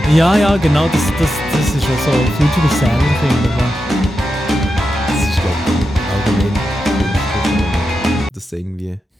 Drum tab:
CC |xxxxxxxx|xxxxxxxx|xxxxxxxx|xxxxxxxx|
SD |--o---o-|--o---o-|--o---o-|--o---o-|
BD |o--oo--o|o--oo--o|o--oo--o|o--oo--o|

CC |xxxxxxxx|xxxxxxxx|xxxxxxx-|
SD |--o---o-|--o---o-|--o---oo|
BD |o--oo--o|o--oo--o|o--oo---|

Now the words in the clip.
Ja, ja, genau, das, das, das ist auch so. Auf YouTube ist es ähnlich eigentlich, ja. Ja, das ist, glaube ich, allgemein in der Kunst so noch, dass irgendwie,